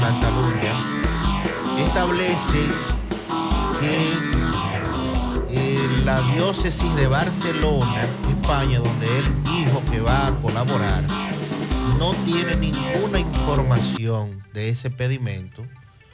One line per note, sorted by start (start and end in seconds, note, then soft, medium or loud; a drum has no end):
0.00 0.21 E2 medium
0.00 0.21 B2 loud
0.00 0.22 E3 loud
0.21 0.41 G2 loud
0.21 0.42 D3 loud
0.21 0.42 G3 loud
0.21 kick loud
0.21 snare loud
0.21 open hi-hat medium
0.41 0.62 E2 loud
0.41 0.62 B2 medium
0.41 0.62 E3 loud
0.62 1.03 D3 loud
0.62 1.03 A3 medium
0.62 1.03 D4 loud
0.62 snare loud
0.62 open hi-hat medium
1.03 1.23 E2 loud
1.03 1.23 B2 loud
1.03 1.24 E3 loud
1.03 kick loud
1.03 snare loud
1.03 open hi-hat medium
1.24 1.44 G2 loud
1.24 1.44 D3 loud
1.24 1.45 G3 loud
1.24 kick medium
1.44 1.65 E2 medium
1.44 1.65 B2 loud
1.44 1.65 E3 loud
1.44 snare loud
1.44 open hi-hat medium
1.65 1.85 C3 loud
1.65 1.86 G3 medium
1.65 1.86 C4 loud
1.85 2.06 E2 loud
1.85 2.06 B2 loud
1.85 2.07 E3 loud
1.85 kick loud
1.85 snare loud
1.85 open hi-hat medium
2.07 2.47 F#2 medium
2.07 2.47 C#3 medium
2.07 2.48 F#3 loud
2.28 snare loud
2.28 open hi-hat medium
2.47 2.67 E2 loud
2.47 2.67 B2 loud
2.47 2.68 E3 loud
2.47 kick loud
2.47 crash loud
2.68 2.88 B2 loud
2.68 2.88 F#3 loud
2.68 2.89 B3 loud
2.68 snare loud
2.90 muted overdriven electric guitar stroke medium
2.90 kick medium
3.11 snare loud
3.11 open hi-hat medium
3.30 3.50 E2 medium
3.30 3.50 B2 loud
3.30 3.51 E3 loud
3.51 3.70 G2 medium
3.51 3.71 D3 loud
3.51 3.71 G3 loud
3.51 kick loud
3.51 snare medium
3.71 3.91 E2 medium
3.71 3.91 B2 medium
3.71 3.93 E3 loud
3.71 snare medium
3.91 4.32 D3 loud
3.91 4.33 A3 medium
3.91 4.33 D4 loud
3.91 high tom medium
4.13 high tom medium
4.32 4.52 E2 loud
4.32 4.53 B2 loud
4.32 4.53 E3 loud
4.32 kick loud
4.32 mid tom medium
4.44 mid tom medium
4.53 4.72 G2 loud
4.53 4.73 D3 medium
4.53 4.74 G3 loud
4.53 mid tom loud
4.64 mid tom medium
4.72 4.93 E2 medium
4.72 4.92 B2 medium
4.72 4.94 E3 loud
4.72 mid tom medium
4.85 floor tom medium
4.93 5.13 C3 loud
4.93 5.13 G3 medium
4.93 5.14 C4 loud
4.93 floor tom medium
5.05 floor tom medium
5.13 5.34 E3 medium
5.13 5.34 G3 medium
5.13 5.34 B3 loud
5.13 kick loud
5.13 open hi-hat soft
5.35 5.54 E3 medium
5.35 5.54 G3 medium
5.35 kick medium
5.56 5.75 E3 medium
5.56 5.75 G3 medium
5.56 snare loud
5.56 open hi-hat medium
5.76 5.96 E3 medium
5.76 5.96 G3 medium
5.76 5.97 B3 medium
5.98 6.15 E3 medium
5.98 6.16 G3 medium
5.98 kick loud
5.98 open hi-hat medium
6.17 6.37 E3 loud
6.17 6.37 G3 loud
6.17 6.37 B3 loud
6.38 6.57 E3 medium
6.38 6.57 G3 medium
6.38 snare loud
6.38 open hi-hat medium
6.58 6.77 E3 medium
6.58 6.77 G3 medium
6.58 kick medium
6.79 6.99 E3 medium
6.79 6.99 G3 loud
6.79 7.00 B3 loud
6.79 kick loud
6.79 open hi-hat medium
7.01 7.19 E3 medium
7.01 7.19 G3 medium
7.01 kick medium
7.21 7.39 E3 medium
7.21 7.40 G3 medium
7.21 snare loud
7.21 open hi-hat medium
7.41 7.61 E3 medium
7.41 7.61 G3 medium
7.41 7.61 B3 medium
7.62 7.80 E3 medium
7.62 7.80 G3 medium
7.62 kick loud
7.62 open hi-hat medium
7.82 8.01 E3 loud
7.82 8.02 G3 loud
7.82 8.02 B3 loud
8.03 8.22 E3 medium
8.03 8.22 G3 medium
8.03 snare loud
8.03 open hi-hat medium
8.24 8.42 E3 medium
8.24 8.43 G3 medium
8.24 kick medium
8.43 8.63 G2 medium
8.43 8.64 D3 loud
8.43 8.64 G3 loud
8.43 kick loud
8.43 open hi-hat medium
8.65 8.83 G2 medium
8.65 8.83 D3 medium
8.65 kick medium
8.85 9.04 G2 medium
8.85 9.04 D3 medium
8.85 snare loud
8.85 open hi-hat medium
9.05 9.25 G2 medium
9.05 9.25 D3 medium
9.05 9.26 G3 loud
9.26 9.44 G2 medium
9.26 9.45 D3 medium
9.26 kick loud
9.26 open hi-hat soft
9.45 9.65 G2 loud
9.45 9.66 D3 medium
9.45 9.66 G3 loud
9.66 9.86 G2 medium
9.66 9.86 D3 medium
9.66 snare loud
9.66 open hi-hat medium
9.87 10.06 G2 medium
9.87 10.06 D3 medium
9.87 kick medium
10.07 10.26 G2 medium
10.07 10.27 D3 loud
10.07 10.28 G3 loud
10.07 kick loud
10.07 open hi-hat medium
10.28 10.46 G2 medium
10.28 10.47 D3 medium
10.28 kick medium
10.48 10.66 G2 medium
10.48 10.67 D3 medium
10.48 snare loud
10.48 open hi-hat medium
10.68 10.87 G2 medium
10.68 10.87 D3 medium
10.68 10.88 G3 medium
10.88 11.07 G2 medium
10.88 11.07 D3 medium
10.88 kick loud
10.88 snare medium
11.09 11.29 G2 medium
11.09 11.29 D3 loud
11.09 11.29 G3 loud
11.09 snare medium
11.30 11.49 G2 medium
11.30 11.49 D3 medium
11.30 snare medium
11.41 snare medium
11.51 11.70 G2 medium
11.51 11.70 D3 medium
11.51 snare medium
11.61 snare medium
11.71 11.90 C3 medium
11.71 11.91 G3 medium
11.71 11.91 C4 loud
11.71 kick loud
11.71 open hi-hat medium
11.71 crash medium
11.91 12.10 C3 medium
11.91 12.10 G3 medium
11.91 kick medium
12.12 12.30 C3 medium
12.12 12.31 G3 medium
12.12 snare loud
12.12 open hi-hat medium
12.32 12.51 C3 medium
12.32 12.52 G3 medium
12.32 12.52 C4 loud
12.53 12.72 C3 medium
12.53 12.72 G3 medium
12.53 kick loud
12.53 open hi-hat medium
12.73 12.93 C3 medium
12.73 12.93 G3 loud
12.73 12.93 C4 loud
12.94 13.13 C3 medium
12.94 13.13 G3 medium
12.94 snare loud
12.94 open hi-hat medium
13.14 13.32 C3 medium
13.14 13.33 G3 medium
13.14 kick medium
13.34 13.54 C3 loud
13.34 13.54 G3 loud
13.34 13.54 C4 loud
13.34 kick loud
13.34 open hi-hat medium
13.55 13.74 C3 medium
13.55 13.74 G3 medium
13.55 kick medium
13.76 13.94 C3 medium
13.76 13.94 G3 medium
13.76 snare loud
13.76 open hi-hat medium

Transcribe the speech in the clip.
Cataluña, establecen que eh, la diócesis de Barcelona, España, donde él dijo que va a colaborar, no tiene ninguna información de ese pedimento